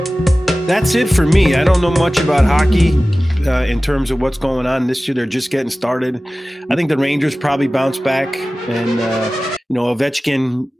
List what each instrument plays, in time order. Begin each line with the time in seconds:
Already playing: analog synth pad F#4
0.06 closed hi-hat
0.19 high conga
0.27 kick, cross-stick, open hi-hat
0.48 snare, closed hi-hat, high conga
0.69 closed hi-hat
0.82 high conga, low conga
0.90 closed hi-hat
1.03 high bongo
1.11 kick, closed hi-hat, high conga
1.32 wobble bass E1, kick, closed hi-hat
1.45 cross-stick, high bongo, high conga
1.53 closed hi-hat, low conga
1.66 kick, cross-stick, high bongo
1.75 closed hi-hat
1.87 high conga
1.96 cross-stick, open hi-hat, low conga
2.17 cross-stick, snare, closed hi-hat, high conga
2.38 wobble bass C#2, kick, closed hi-hat, high bongo
2.51 high bongo, high conga
2.59 closed hi-hat
2.80 closed hi-hat, high conga
3.01 analog synth pad F#4, sub drop
6.39 riser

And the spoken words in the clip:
That's it for me. I don't know much about hockey uh, in terms of what's going on this year. They're just getting started. I think the Rangers probably bounce back, and uh, you know Ovechkin.